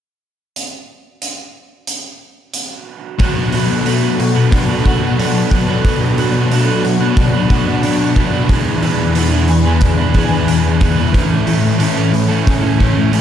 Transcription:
0.56 closed hi-hat
1.22 closed hi-hat
1.87 closed hi-hat
2.54 closed hi-hat
3.18 B2 F#3 B3 D4 F#4 A4 B4, kick, open hi-hat
3.52 F#3 B3 D4 F#4 B4, open hi-hat
3.68 F#3 B3
3.84 B2 F#3 A3 B3 D4, open hi-hat
3.88 F#4 B4
4.02 B3 D4 F#4 B4
4.18 B2 F#3 B3 F#4, muted overdriven electric guitar stroke, open hi-hat
4.35 B3 D4 F#4 B4, muted distorted electric guitar stroke
4.51 B2 F#3 B3 D4, kick, open hi-hat
4.67 F#3 B3 D4 F#4 B4
4.83 B2 F#3 B3 D4 F#4, kick, open hi-hat
4.87 B4
5.01 B3 D4 F#4 B4, muted distorted electric guitar stroke
5.17 B2 F#3 B3 D4 F#4 B4, open hi-hat
5.51 F#3 B3 D4 F#4 B4, kick, open hi-hat
5.67 F#3 B3 D4 F#4 B4
5.83 B2 F#3 B3 D4 F#4 B4, kick, open hi-hat
6.16 F#3 B3 D4 F#4 B4, open hi-hat
6.32 F#3 B3
6.49 B2 F#3 A3 B3 D4 F#4 B4, open hi-hat
6.67 B3 D4 F#4 B4
6.83 B2 F#3 B3 F#4, muted overdriven electric guitar stroke, open hi-hat
7.00 B3 D4 F#4 B4, muted distorted electric guitar stroke
7.16 B2 F#3 B3 D4, kick, open hi-hat
7.32 F#3 B3 D4 F#4 B4
7.49 B2 F#3 B3 D4 F#4, kick, open hi-hat
7.53 B4
7.66 B3 D4 F#4 B4, muted distorted electric guitar stroke
7.82 B2 F#3 B3 D4 F#4 B4, open hi-hat
8.15 F#3 B3 D4 F#4 B4, kick, open hi-hat
8.32 F#3 B3 D4 F#4 B4
8.47 E2 B2 E3 B3 D4 G#4 B4, kick, open hi-hat
8.82 E3 B3 D4 G#4 B4, open hi-hat
8.99 B2 E3
9.15 E2 B2 E3 B3 D4 G#4 B4, open hi-hat
9.31 D4 G#4 B4
9.47 E2 B2 E3 G#4, muted overdriven electric guitar stroke, open hi-hat
9.65 D4 G#4 B4, muted distorted electric guitar stroke
9.80 E2 B2 E3 D4, kick, open hi-hat
9.97 B2 E3 D4 G#4 B4
10.13 E2 B2 E3 B3 D4 G#4, kick, open hi-hat
10.17 B4
10.30 D4 G#4 B4, muted distorted electric guitar stroke
10.46 E2 B2 E3 B3 D4 G#4, open hi-hat
10.50 B4
10.80 E3 B3 D4 G#4 B4, kick, open hi-hat
10.96 B2 E3 D4 G#4 B4
11.12 A2 E3 A3 C#4 E4 A4, kick, open hi-hat
11.45 E3 A3 C#4 E4 A4, open hi-hat
11.63 E3 A3
11.78 A2 E3 A3 C#4 E4 A4, open hi-hat
11.95 A3 C#4 E4 A4
12.13 A2 E3 A3, muted overdriven electric guitar stroke, open hi-hat
12.28 A3 C#4 E4 A4, muted distorted electric guitar stroke
12.46 A2 E3 A3 C#4, kick, open hi-hat
12.62 E3 A3 C#4 E4 A4
12.78 A2 E3 A3 C#4 E4 A4, kick, open hi-hat
12.95 A3 C#4 E4 A4, muted distorted electric guitar stroke
13.11 A2 E3 A3 C#4 E4 A4, open hi-hat

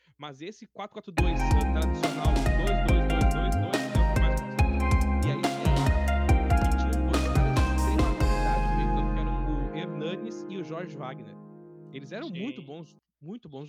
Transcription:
1.17 F1 D#3 G#3 C4 D#4 F4 G#4 C5 G#5, kick, closed hi-hat
1.40 G5 A#5, closed hi-hat
1.51 C2, kick, closed hi-hat
1.61 closed hi-hat
1.82 closed hi-hat
2.03 F5, snare, clap, closed hi-hat
2.25 F1 G#5, kick, closed hi-hat
2.36 snare
2.46 F1 D#5, kick, closed hi-hat
2.67 F5, closed hi-hat
2.87 G#1 C3 C4 D#4 G4 G#4 C5 G5, kick, closed hi-hat
3.10 F5 G5, closed hi-hat
3.21 G1, kick, closed hi-hat
3.31 closed hi-hat
3.52 G#2, closed hi-hat
3.74 D#5, snare, clap, closed hi-hat
3.95 G#1 A#5, kick, closed hi-hat
4.16 G#1 C5, kick, closed hi-hat
4.37 closed hi-hat
4.57 C#2 C#3 C4 C#4 F4 G#4 C5 G#5, kick, closed hi-hat
4.80 G5 C6, closed hi-hat
4.91 C#2, kick, closed hi-hat
5.01 closed hi-hat
5.23 C#3, closed hi-hat
5.44 F5, snare, clap, closed hi-hat
5.65 C#3 A#5, kick, closed hi-hat
5.76 snare
5.86 C#2 D#5, kick, closed hi-hat
6.08 F5, closed hi-hat
6.28 C2 C3 A#3 C4 D#4 G4 A#4 C5 G5, kick, closed hi-hat
6.50 C2 F5 G#5, kick, closed hi-hat
6.57 closed hi-hat
6.61 kick, closed hi-hat
6.72 closed hi-hat
6.93 closed hi-hat
7.14 D#5, snare, clap, closed hi-hat
7.25 cross-stick
7.35 C3 G5, kick, closed hi-hat
7.57 C2 C5, kick, snare, clap, closed hi-hat
7.78 A#5, open hi-hat
7.96 F1 D#3 G#3 D#4 F4 G#4 C5 G#5, kick, snare
8.02 C5
8.18 F1 D#4 F4 G#4 C5 G#5, kick, crash
8.23 C5

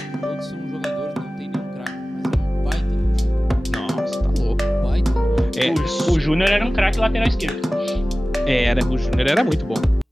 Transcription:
Already playing: D3 G3 C4 F4 G4 A4 G5
0.14 low bongo
0.23 D5
0.39 D5
0.84 D5, finger snap
1.16 low bongo
1.54 low bongo
1.86 finger snap
2.25 low bongo
2.33 G1, kick
2.72 finger snap, closed hi-hat
3.03 A1
3.19 closed hi-hat
3.50 G1, kick, low bongo
3.65 closed hi-hat
3.74 finger snap
3.89 closed hi-hat, low bongo
3.98 D5, low bongo
4.12 D5, closed hi-hat
4.20 G1
4.36 closed hi-hat
4.59 D5, finger snap, closed hi-hat
4.90 A1
5.06 closed hi-hat, low bongo
5.16 A#4
5.38 kick, low bongo
5.53 closed hi-hat
5.61 finger snap
5.76 C5, kick, closed hi-hat
6.00 closed hi-hat, low bongo
6.08 D1, kick
6.47 finger snap, closed hi-hat
6.78 F1
6.93 closed hi-hat
7.25 D1, kick, low bongo
7.40 closed hi-hat
7.48 finger snap
7.64 closed hi-hat, low bongo
7.72 D5, low bongo
7.87 D5, closed hi-hat
7.95 D1
8.11 closed hi-hat
8.34 D5, finger snap, closed hi-hat
8.65 F1
8.81 closed hi-hat, low bongo
9.13 kick, low bongo
9.28 closed hi-hat
9.37 finger snap
9.51 kick, closed hi-hat
9.76 closed hi-hat, low bongo
9.83 A1, kick

